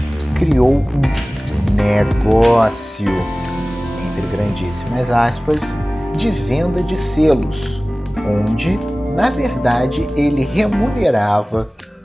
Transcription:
0.00 0.50 D2 loud
0.20 shaker medium
0.40 closed hi-hat medium
0.51 0.82 G1 loud
0.51 kick loud
0.51 closed hi-hat medium
0.83 1.13 A#1 medium
1.04 1.17 D4 medium
1.04 1.17 F4 medium
1.04 1.17 G4 medium
1.04 1.17 A#4 medium
1.04 kick loud
1.04 closed hi-hat medium
1.15 1.45 C2 loud
1.15 clap loud
1.15 closed hi-hat medium
1.47 1.77 D2 medium
1.47 shaker medium
1.68 kick medium
1.68 closed hi-hat medium
1.79 2.73 C4 medium
1.79 2.73 E4 medium
1.79 2.73 G4 medium
1.79 2.73 A#4 medium
1.79 closed hi-hat medium
1.99 2.43 C2 loud
2.11 kick loud
2.31 kick medium
2.31 closed hi-hat medium
2.43 clap loud
2.43 closed hi-hat medium
2.63 cross-stick soft
2.95 closed hi-hat medium
3.07 5.60 F1 medium
3.07 5.60 F3 medium
3.07 5.60 C4 medium
3.07 5.60 E4 medium
3.07 5.60 F4 medium
3.07 5.60 A4 medium
3.07 5.60 E5 medium
3.07 5.60 A5 medium
3.07 closed hi-hat medium
3.07 downlifter medium
3.59 closed hi-hat medium
3.70 closed hi-hat soft
4.23 closed hi-hat medium
4.35 closed hi-hat medium
4.87 closed hi-hat medium
4.98 closed hi-hat soft
5.51 closed hi-hat medium
5.62 8.15 G1 medium
5.62 8.15 A#3 medium
5.62 8.15 D4 medium
5.62 8.15 F4 medium
5.62 8.15 G4 medium
5.62 8.15 F5 medium
5.62 8.15 A#5 medium
5.62 closed hi-hat medium
6.14 closed hi-hat medium
6.78 closed hi-hat medium
6.90 closed hi-hat medium
7.53 closed hi-hat soft
8.06 closed hi-hat medium
8.17 10.70 A#1 medium
8.17 10.70 A#3 medium
8.17 10.70 C4 medium
8.17 10.70 D4 medium
8.17 10.70 A4 medium
8.17 10.70 D5 medium
8.17 10.70 C6 medium
8.17 closed hi-hat soft
8.70 closed hi-hat soft
8.78 closed hi-hat soft
8.81 closed hi-hat medium
8.88 closed hi-hat medium
9.34 closed hi-hat medium
9.45 closed hi-hat soft
9.97 closed hi-hat medium
10.09 closed hi-hat soft
10.61 closed hi-hat medium
10.72 11.05 G1 medium
10.72 11.05 A#3 medium
10.72 11.05 D4 medium
10.72 11.05 F4 medium
10.72 11.05 G4 medium
10.72 11.05 F5 medium
10.72 11.05 A#5 medium
10.72 closed hi-hat medium

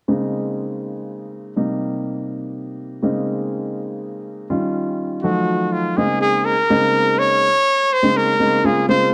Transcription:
0.08 1.53 C#3 medium
0.08 1.53 G#3 soft
0.08 1.53 A#3 soft
0.08 1.53 C4 soft
0.08 1.53 D#4 medium
1.56 3.00 C3 medium
1.56 3.00 G3 soft
1.56 3.01 A#3 soft
1.56 3.00 D#4 medium
3.03 4.47 C#3 medium
3.03 4.47 G#3 medium
3.03 4.47 A#3 medium
3.03 4.47 C4 soft
3.03 4.47 D#4 medium
4.50 5.22 D#3 medium
4.50 5.23 G3 medium
4.50 5.23 C#4 medium
4.50 5.23 F4 medium
5.22 5.96 D#3 medium
5.22 5.97 F3 medium
5.22 5.97 F#3 medium
5.22 5.97 A3 medium
5.22 5.74 F#4 medium
5.72 5.98 F4 medium
5.97 6.53 C#3 medium
5.97 6.53 G#3 medium
5.97 6.53 A#3 medium
5.97 6.53 C4 medium
5.97 6.53 D#4 medium
5.97 6.21 G#4 medium
6.21 6.47 G#4 medium
6.45 7.20 A#4 medium
6.70 7.45 C#3 medium
6.70 7.45 G#3 medium
6.70 7.45 A#3 medium
6.70 7.45 C4 medium
6.70 7.45 D#4 medium
7.18 7.94 C#5 loud
7.93 8.18 C5 medium
8.03 8.31 C#3 medium
8.03 8.31 G#3 medium
8.03 8.31 A#3 medium
8.03 8.31 C4 medium
8.03 8.31 D#4 medium
8.17 8.67 A#4 medium
8.40 8.59 C#3 medium
8.40 8.59 G#3 medium
8.40 8.59 A#3 medium
8.40 8.59 C4 medium
8.40 8.59 D#4 medium
8.64 8.83 C#3 medium
8.64 8.83 G#3 medium
8.64 8.83 A#3 medium
8.64 8.83 C4 medium
8.64 8.83 F4 medium
8.64 8.88 G#4 medium
8.88 9.14 C#3 medium
8.88 9.14 G#3 medium
8.88 9.14 A#3 medium
8.88 9.14 C4 medium
8.88 9.14 F4 medium
8.88 9.11 C5 medium

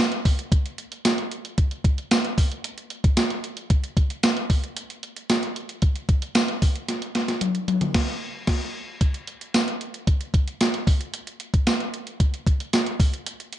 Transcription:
0.12 closed hi-hat medium
0.25 kick medium
0.25 open hi-hat medium
0.39 closed hi-hat medium
0.52 kick loud
0.52 closed hi-hat loud
0.66 closed hi-hat medium
0.78 closed hi-hat medium
0.92 closed hi-hat medium
1.05 snare loud
1.05 closed hi-hat loud
1.05 tambourine medium
1.18 closed hi-hat soft
1.31 closed hi-hat medium
1.45 closed hi-hat medium
1.58 kick medium
1.58 closed hi-hat medium
1.71 closed hi-hat medium
1.84 kick medium
1.84 closed hi-hat medium
1.98 closed hi-hat medium
2.11 snare loud
2.11 closed hi-hat medium
2.11 tambourine medium
2.25 closed hi-hat medium
2.38 kick medium
2.38 open hi-hat medium
2.52 closed hi-hat medium
2.64 closed hi-hat loud
2.78 closed hi-hat medium
2.90 closed hi-hat medium
3.04 kick loud
3.04 closed hi-hat medium
3.17 snare loud
3.17 closed hi-hat medium
3.17 tambourine medium
3.30 closed hi-hat medium
3.44 closed hi-hat medium
3.57 closed hi-hat medium
3.70 kick medium
3.70 closed hi-hat medium
3.84 closed hi-hat medium
3.97 kick medium
3.97 closed hi-hat medium
4.10 closed hi-hat medium
4.23 snare loud
4.23 closed hi-hat medium
4.23 tambourine medium
4.37 closed hi-hat medium
4.50 kick loud
4.50 open hi-hat medium
4.64 closed hi-hat medium
4.77 closed hi-hat loud
4.90 closed hi-hat medium
5.03 closed hi-hat medium
5.16 closed hi-hat medium
5.30 snare loud
5.30 closed hi-hat medium
5.30 tambourine medium
5.43 closed hi-hat soft
5.56 closed hi-hat medium
5.69 closed hi-hat medium
5.82 kick medium
5.82 closed hi-hat medium
5.96 closed hi-hat medium
6.09 kick medium
6.09 closed hi-hat medium
6.22 closed hi-hat medium
6.35 snare loud
6.35 closed hi-hat medium
6.35 tambourine medium
6.48 closed hi-hat medium
6.62 kick medium
6.62 open hi-hat medium
6.75 closed hi-hat medium
6.88 snare medium
6.88 closed hi-hat loud
7.02 closed hi-hat medium
7.15 snare medium
7.15 closed hi-hat medium
7.28 snare medium
7.28 closed hi-hat medium
7.41 closed hi-hat loud
7.41 high tom medium
7.55 closed hi-hat soft
7.68 closed hi-hat medium
7.68 high tom medium
7.81 closed hi-hat medium
7.81 mid tom medium
7.94 kick loud
7.94 snare loud
7.94 crash medium
8.47 kick loud
8.47 snare loud
8.47 crash medium
9.01 kick loud
9.01 closed hi-hat loud
9.14 closed hi-hat medium
9.27 closed hi-hat medium
9.41 closed hi-hat medium
9.54 snare loud
9.54 closed hi-hat loud
9.54 tambourine medium
9.68 closed hi-hat medium
9.81 closed hi-hat medium
9.94 closed hi-hat medium
10.07 kick medium
10.07 closed hi-hat medium
10.21 closed hi-hat medium
10.34 kick medium
10.34 closed hi-hat medium
10.48 closed hi-hat medium
10.61 snare loud
10.61 closed hi-hat medium
10.61 tambourine medium
10.74 closed hi-hat medium
10.87 kick loud
10.87 open hi-hat medium
11.01 closed hi-hat medium
11.14 closed hi-hat medium
11.27 closed hi-hat medium
11.40 closed hi-hat medium
11.54 kick loud
11.54 closed hi-hat medium
11.67 snare loud
11.67 closed hi-hat medium
11.67 tambourine medium
11.80 closed hi-hat soft
11.94 closed hi-hat medium
12.07 closed hi-hat medium
12.20 kick medium
12.20 closed hi-hat medium
12.34 closed hi-hat medium
12.47 kick medium
12.47 closed hi-hat medium
12.60 closed hi-hat medium
12.73 snare loud
12.73 closed hi-hat medium
12.73 tambourine medium
12.86 closed hi-hat medium
13.00 kick loud
13.00 open hi-hat medium
13.14 closed hi-hat medium
13.26 closed hi-hat loud
13.40 closed hi-hat medium
13.53 closed hi-hat medium

